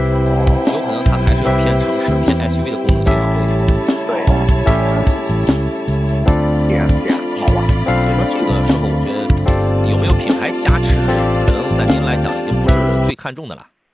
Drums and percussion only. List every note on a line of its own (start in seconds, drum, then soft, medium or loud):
0.07 closed hi-hat soft
0.26 closed hi-hat medium
0.47 kick medium
0.47 closed hi-hat soft
0.65 snare loud
0.65 closed hi-hat medium
1.06 kick medium
1.06 closed hi-hat medium
1.27 kick loud
1.27 closed hi-hat soft
1.46 closed hi-hat loud
1.86 closed hi-hat medium
2.09 closed hi-hat soft
2.26 snare loud
2.26 closed hi-hat loud
2.50 closed hi-hat soft
2.67 snare soft
2.67 closed hi-hat medium
2.88 kick loud
2.88 closed hi-hat soft
3.07 kick loud
3.07 closed hi-hat medium
3.48 closed hi-hat medium
3.68 kick medium
3.68 closed hi-hat soft
3.87 snare loud
3.87 closed hi-hat medium
4.08 closed hi-hat soft
4.27 kick medium
4.27 closed hi-hat medium
4.49 kick loud
4.49 closed hi-hat soft
4.67 kick medium
4.67 closed hi-hat loud
5.07 kick medium
5.07 closed hi-hat medium
5.30 closed hi-hat soft
5.47 snare loud
5.47 closed hi-hat medium
5.70 closed hi-hat soft
5.88 closed hi-hat medium
6.09 closed hi-hat medium
6.28 kick loud
6.28 closed hi-hat medium
6.50 closed hi-hat soft
6.69 closed hi-hat medium
6.89 kick medium
6.89 closed hi-hat soft
7.08 snare loud
7.08 closed hi-hat medium
7.30 closed hi-hat soft
7.48 kick medium
7.48 closed hi-hat medium
7.69 kick medium
7.69 closed hi-hat medium
7.88 closed hi-hat loud
8.09 closed hi-hat soft
8.28 closed hi-hat medium
8.50 closed hi-hat soft
8.68 snare loud
8.68 closed hi-hat medium
8.91 closed hi-hat soft
9.08 snare soft
9.08 closed hi-hat medium
9.29 kick loud
9.29 closed hi-hat soft
9.48 kick loud
9.48 closed hi-hat medium
9.70 closed hi-hat soft
9.89 closed hi-hat medium
10.10 kick medium
10.10 closed hi-hat medium
10.28 snare loud
10.28 closed hi-hat medium
10.68 kick medium
10.68 closed hi-hat medium
10.90 kick medium
10.90 closed hi-hat soft
11.09 closed hi-hat loud
11.30 closed hi-hat soft
11.48 kick loud
11.48 closed hi-hat medium
11.71 closed hi-hat soft
11.88 snare loud
11.88 closed hi-hat medium
12.11 closed hi-hat soft
12.29 snare soft
12.29 closed hi-hat medium
12.49 closed hi-hat soft
12.68 kick loud
12.68 closed hi-hat medium